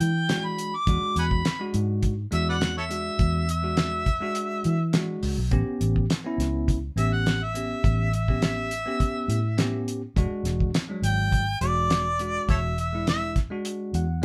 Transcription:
Already playing: tine electric piano E4, harmonica G5
0.00 fingered electric bass E3, closed hi-hat
0.29 tine electric piano G#3 D4 F#4, snare, closed hi-hat
0.46 harmonica B5
0.58 closed hi-hat
0.76 harmonica D6
0.87 fingered electric bass E2, tine electric piano G#3 D4 F#4, kick, closed hi-hat
1.02 muted fingered electric bass stroke
1.16 fingered electric bass E2, harmonica F#5 G#5 B5, closed hi-hat
1.31 kick
1.45 snare, closed hi-hat
1.59 tine electric piano G#3 D4 F#4
1.74 fingered electric bass G#2, closed hi-hat
2.03 kick, closed hi-hat
2.31 fingered electric bass E2, tine electric piano G#3 D4 F#4, harmonica E5, closed hi-hat
2.49 harmonica B4 D5 F#5
2.61 snare, closed hi-hat
2.78 harmonica A4 C#5 E5
2.89 tine electric piano G#3 D4 F#4, closed hi-hat
3.19 fingered electric bass E2, kick, closed hi-hat
3.49 harmonica E5, closed hi-hat
3.62 tine electric piano G#3 D4 F#4
3.77 snare, closed hi-hat
4.06 kick, closed hi-hat
4.21 tine electric piano G#3 D4 F#4
4.35 closed hi-hat
4.64 fingered electric bass E3, closed hi-hat
4.93 tine electric piano G#3 D4 F#4, snare, closed hi-hat
5.23 fingered electric bass C#2, open hi-hat
5.38 fingered electric bass B1
5.51 fingered electric bass A1, tine electric piano B3 C#4 G4, kick, closed hi-hat
5.66 muted fingered electric bass stroke
5.81 fingered electric bass A1, closed hi-hat
5.96 kick
6.10 snare, closed hi-hat
6.24 tine electric piano B3 C#4 E4
6.38 fingered electric bass C#2, snare, closed hi-hat
6.68 kick, closed hi-hat
6.96 fingered electric bass A1, tine electric piano B3 C#4 G4, harmonica E5, closed hi-hat
7.13 harmonica F#5
7.26 snare, closed hi-hat
7.43 harmonica E5
7.54 tine electric piano B3 C#4 G4, closed hi-hat
7.84 fingered electric bass A1, kick, closed hi-hat
8.13 harmonica E5, closed hi-hat
8.28 tine electric piano B3 C#4 G4, kick
8.42 snare, closed hi-hat
8.71 closed hi-hat
8.86 tine electric piano B3 C#4 G4
9.00 kick, closed hi-hat
9.28 fingered electric bass A2, closed hi-hat
9.58 tine electric piano B3 C#4 G4, snare, closed hi-hat
9.88 closed hi-hat
10.16 fingered electric bass E1, tine electric piano G#3 D4 F#4, kick, closed hi-hat
10.31 muted fingered electric bass stroke
10.44 fingered electric bass E1, snare, closed hi-hat
10.60 kick
10.74 snare, closed hi-hat
10.89 tine electric piano F#3 G#3 D4
11.02 fingered electric bass G#1, harmonica G5, closed hi-hat
11.32 kick, closed hi-hat
11.61 fingered electric bass E1, tine electric piano G#3 D4 F#4, harmonica D5, closed hi-hat
11.90 snare, closed hi-hat
12.19 tine electric piano G#3 D4 F#4, closed hi-hat
12.48 fingered electric bass E1, harmonica A4 C#5 E5, kick, closed hi-hat
12.78 harmonica E5, closed hi-hat
12.93 tine electric piano G#3 D4 E4
13.07 harmonica E5, snare, closed hi-hat
13.36 kick, snare, closed hi-hat
13.50 tine electric piano G#3 D4 F#4
13.65 closed hi-hat
13.93 fingered electric bass E2, tine electric piano F#5, closed hi-hat

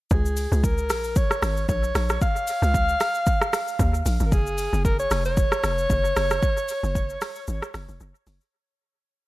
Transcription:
0.11 log drum bass C#2, alto saxophone G#4, kick, shaker
0.26 shaker
0.37 open hi-hat, shaker
0.52 log drum bass C#2, shaker
0.64 alto saxophone A#4, kick, shaker
0.78 shaker
0.90 log drum bass A#1, cross-stick, open hi-hat, shaker
1.04 shaker
1.16 alto saxophone C#5, kick, shaker
1.31 cross-stick, shaker
1.42 log drum bass G#1, cross-stick, open hi-hat, shaker
1.57 shaker
1.69 log drum bass A#1, alto saxophone C#5, kick, shaker
1.84 shaker
1.95 log drum bass A#1, cross-stick, open hi-hat, shaker
2.09 cross-stick, shaker
2.21 alto saxophone F5, kick, shaker
2.36 shaker
2.47 open hi-hat, shaker
2.62 log drum bass C#2, shaker
2.74 kick, shaker
2.89 shaker
3.00 cross-stick, open hi-hat, shaker
3.14 shaker
3.26 kick, shaker
3.41 cross-stick, shaker
3.53 cross-stick, open hi-hat, shaker
3.68 shaker
3.79 log drum bass D#2, kick, shaker
3.94 shaker
4.06 log drum bass A#1, open hi-hat, shaker
4.20 log drum bass G#1, shaker
4.26 alto saxophone A#4
4.32 log drum bass F#1, alto saxophone G#4, kick, shaker
4.47 shaker
4.58 open hi-hat, shaker
4.73 log drum bass F#1, shaker
4.85 alto saxophone A#4, kick, shaker
4.99 alto saxophone C#5, shaker
5.11 log drum bass F1, cross-stick, open hi-hat, shaker
5.25 alto saxophone C#5, shaker
5.37 kick, shaker
5.52 cross-stick, shaker
5.64 log drum bass F1, cross-stick, open hi-hat, shaker
5.78 shaker
5.90 log drum bass F#1, kick, shaker
6.05 shaker
6.16 log drum bass F#1, cross-stick, open hi-hat, shaker
6.30 cross-stick, shaker
6.42 kick, shaker
6.57 shaker
6.68 open hi-hat, shaker
6.83 log drum bass F#1, shaker
6.95 kick, shaker
7.10 shaker
7.21 cross-stick, open hi-hat, shaker
7.35 shaker
7.47 log drum bass G#1, shaker
7.62 cross-stick, shaker
7.74 log drum bass F#1, cross-stick, open hi-hat, shaker
7.89 log drum bass F1, shaker
8.00 log drum bass F#1, shaker
8.15 shaker
8.27 log drum bass F#1, open hi-hat, shaker
8.41 shaker

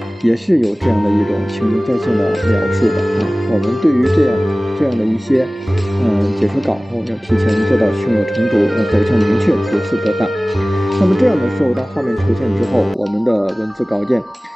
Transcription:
Already playing: baritone saxophone G2, cello G2
0.01 darbuka tek
0.81 baritone saxophone G2, cello G2, clarinet D#4, darbuka dum
1.20 clarinet F4, darbuka ka
1.60 clarinet G4, darbuka ka
1.69 clarinet F4
1.75 clarinet G4
2.02 baritone saxophone G2, clarinet A4, darbuka tek
2.36 clarinet C5
2.43 baritone saxophone G2, clarinet A#4, darbuka dum
2.76 clarinet A#4
2.83 clarinet A4, darbuka ka
3.04 darbuka ka
3.23 clarinet F4, darbuka tek
3.62 clarinet G4
4.03 baritone saxophone G2, clarinet A4, darbuka dum
4.45 clarinet G4
4.87 darbuka ka
5.08 darbuka ka
5.26 clarinet F4
5.67 baritone saxophone G2, clarinet G4, darbuka dum
5.74 clarinet A4
5.81 clarinet G4
6.29 darbuka ka
6.49 darbuka tek
7.28 baritone saxophone G2, cello G2, clarinet A4, darbuka dum
7.70 darbuka ka
7.89 clarinet G4
8.08 clarinet C5, darbuka ka
8.52 baritone saxophone G2
8.69 clarinet A#4
8.89 baritone saxophone G2, clarinet A4, darbuka dum
9.32 darbuka ka
9.51 clarinet G4, darbuka ka
9.67 clarinet C5
9.73 clarinet A#4, darbuka tek
10.35 clarinet A4
10.54 baritone saxophone G2, clarinet G4, darbuka dum
10.76 darbuka ka
10.96 darbuka ka
11.15 clarinet A4
11.35 clarinet A#4, darbuka ka
11.77 darbuka tek
11.96 clarinet A4
12.03 clarinet G4 A4
12.17 baritone saxophone G2, clarinet G4, darbuka dum
12.27 clarinet A4
12.34 clarinet G4
12.42 clarinet A4
12.50 clarinet G4
12.57 clarinet A4, darbuka ka
12.66 clarinet G4
12.74 clarinet A4
12.78 clarinet G4, darbuka ka
12.89 clarinet A4

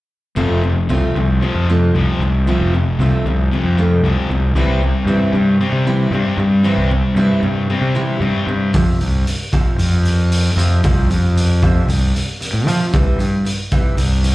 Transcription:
0.36 fingered electric bass F1, distorted electric guitar F2 C3 F3, steel-string acoustic guitar F3 A3 C4 F4
0.50 fingered electric bass F1
0.63 distorted electric guitar F2 C3, muted steel-string acoustic guitar stroke
0.89 fingered electric bass C2, distorted electric guitar F2 C3, steel-string acoustic guitar F3 A3 C4 F4
1.14 fingered electric bass C2, distorted electric guitar F2 C3, muted steel-string acoustic guitar stroke
1.41 distorted electric guitar F2 C3 F3, muted steel-string acoustic guitar stroke
1.55 fingered electric bass F2
1.68 distorted electric guitar F2 C3, steel-string acoustic guitar F3 A3 C4 F4
1.94 fingered electric bass C2, distorted electric guitar F2 C3 F3, muted steel-string acoustic guitar stroke
2.19 fingered electric bass C2, distorted electric guitar F2 C3, muted steel-string acoustic guitar stroke
2.47 distorted electric guitar F2 C3 F3, steel-string acoustic guitar F3 A3 C4 F4
2.59 fingered electric bass F1
2.74 distorted electric guitar F2 C3, muted steel-string acoustic guitar stroke
2.99 fingered electric bass C2, distorted electric guitar F2 C3, steel-string acoustic guitar F3 A3 C4 F4
3.25 fingered electric bass C2, distorted electric guitar F2 C3, muted steel-string acoustic guitar stroke
3.51 distorted electric guitar F2 C3 F3, muted steel-string acoustic guitar stroke
3.64 fingered electric bass F2
3.78 distorted electric guitar F2 C3, steel-string acoustic guitar F3 A3 C4 F4
4.02 fingered electric bass C2, distorted electric guitar F2 C3 F3, muted steel-string acoustic guitar stroke
4.29 fingered electric bass C2, distorted electric guitar F2 C3, muted steel-string acoustic guitar stroke
4.55 fingered electric bass C2, distorted electric guitar C3 G3 C4, steel-string acoustic guitar E3 G3 C4 E4
4.67 fingered electric bass C2
4.82 distorted electric guitar C3 G3, muted steel-string acoustic guitar stroke
5.06 fingered electric bass G2, distorted electric guitar C3 G3, steel-string acoustic guitar E3 G3 C4 E4
5.32 fingered electric bass G2, distorted electric guitar C3 G3, muted steel-string acoustic guitar stroke
5.60 distorted electric guitar C3 G3 C4, muted steel-string acoustic guitar stroke
5.72 fingered electric bass C3
5.87 distorted electric guitar C3 G3, steel-string acoustic guitar E3 G3 C4 E4
6.11 fingered electric bass G2, distorted electric guitar C3 G3 C4, muted steel-string acoustic guitar stroke
6.37 fingered electric bass G2, distorted electric guitar C3 G3, muted steel-string acoustic guitar stroke
6.64 distorted electric guitar C3 G3 C4, steel-string acoustic guitar E3 G3 C4 E4
6.77 fingered electric bass C2
6.91 distorted electric guitar C3 G3, muted steel-string acoustic guitar stroke
7.15 fingered electric bass G2, distorted electric guitar C3 G3, steel-string acoustic guitar E3 G3 C4 E4
7.42 fingered electric bass G2, distorted electric guitar C3 G3, muted steel-string acoustic guitar stroke
7.70 distorted electric guitar C3 G3 C4, muted steel-string acoustic guitar stroke
7.81 fingered electric bass C3
7.95 distorted electric guitar C3 G3, steel-string acoustic guitar E3 G3 C4 E4
8.20 fingered electric bass G2, distorted electric guitar C3 G3 C4, muted steel-string acoustic guitar stroke
8.47 fingered electric bass G2, distorted electric guitar C3 G3, muted steel-string acoustic guitar stroke
8.73 steel-string acoustic guitar F2 C3 F3, fingered electric bass F2, kick, open hi-hat
9.00 fingered electric bass C2, steel-string acoustic guitar F2 C3, open hi-hat
9.27 steel-string acoustic guitar F2 C3, open hi-hat
9.52 steel-string acoustic guitar F2 C3 F3, kick, open hi-hat
9.78 steel-string acoustic guitar F2 C3, fingered electric bass F2, open hi-hat
10.05 steel-string acoustic guitar F2 C3, open hi-hat
10.29 steel-string acoustic guitar F2 C3, open hi-hat
10.56 fingered electric bass F2, steel-string acoustic guitar F2 C3 F3, open hi-hat
10.84 fingered electric bass C2, steel-string acoustic guitar F2 C3 F3, kick, open hi-hat
11.10 fingered electric bass F2, steel-string acoustic guitar F2 C3, open hi-hat
11.35 steel-string acoustic guitar F2 C3, open hi-hat
11.62 steel-string acoustic guitar F2 C3 F3, kick, open hi-hat
11.88 fingered electric bass C2, steel-string acoustic guitar F2 C3, open hi-hat
12.15 steel-string acoustic guitar F2 C3, open hi-hat
12.40 steel-string acoustic guitar F2 C3, open hi-hat
12.53 fingered electric bass A2
12.67 steel-string acoustic guitar F2 C3 F3, fingered electric bass F3, open hi-hat
12.93 fingered electric bass C2, steel-string acoustic guitar C3 E3 G3, kick, open hi-hat
13.19 fingered electric bass G2, steel-string acoustic guitar C3 E3, open hi-hat
13.45 steel-string acoustic guitar C3 E3, open hi-hat
13.71 steel-string acoustic guitar C3 E3 G3, kick, open hi-hat
13.97 fingered electric bass C2, steel-string acoustic guitar C3 E3, open hi-hat
14.23 steel-string acoustic guitar C3 E3, open hi-hat

